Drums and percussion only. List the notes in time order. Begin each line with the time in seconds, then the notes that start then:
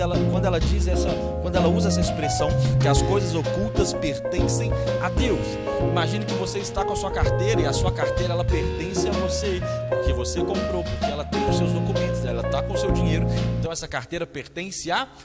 0.14 brush sweep, kick, snare
0.61 kick, snare, hi-hat pedal
1.07 kick, snare
1.55 brush sweep, kick, snare
2.02 kick, snare
2.49 hi-hat pedal, mid tom
2.65 mid tom
2.80 mid tom
2.96 brush sweep, kick, crash
3.44 snare, hi-hat pedal
3.75 snare
4.38 brush sweep, kick, snare
4.70 kick
4.86 snare, hi-hat pedal
5.17 kick, ride
5.80 brush sweep, kick
6.28 snare, hi-hat pedal
6.59 snare
7.22 brush sweep, kick
8.17 snare, hi-hat pedal
8.48 kick, ride
8.65 brush sweep
9.12 snare, hi-hat pedal
9.44 snare
10.06 brush sweep, kick
10.54 snare, hi-hat pedal
10.85 snare
11.01 snare, hi-hat pedal
11.32 snare, ride
11.48 brush sweep
11.95 snare, hi-hat pedal
12.89 brush sweep, kick
13.36 snare, hi-hat pedal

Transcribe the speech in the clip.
ela, quando ela diz essa, quando ela usa essa expressão que as coisas ocultas pertencem a Deus. Imagine que você está com a sua carteira e a sua carteira ela pertence a você, porque você comprou, porque ela tem os seus documentos, ela está com o seu dinheiro, então essa carteira pertence a